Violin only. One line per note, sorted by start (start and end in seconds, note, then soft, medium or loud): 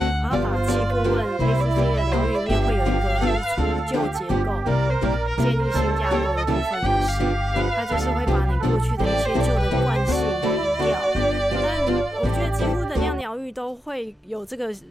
0.33 0.43 D5 medium
0.54 0.70 C5 medium
0.68 0.91 D5 medium
0.90 1.25 B4 medium
1.26 1.62 C5 medium
1.60 1.99 D5 medium
1.97 2.14 E5 medium
2.12 2.36 C5 medium
2.35 2.48 D5 medium
2.48 2.61 E5 loud
2.63 2.71 E5 medium
2.69 4.15 F5 loud
4.67 4.92 D5 medium
4.90 5.06 C5 medium
5.05 5.25 D5 medium
5.28 5.39 A#4 medium
5.43 5.61 A#4 medium
5.62 5.95 C5 medium
6.00 6.32 C#5 medium
6.37 6.42 D#5 medium
6.52 6.75 E5 medium
6.73 6.87 F#5 loud
6.86 7.10 G5 loud
7.08 8.51 F5 medium
9.04 9.27 D5 loud
9.25 9.41 C5 medium
9.40 9.59 D5 loud
9.60 9.97 B4 medium
9.96 10.13 C5 medium
10.11 12.98 D5 loud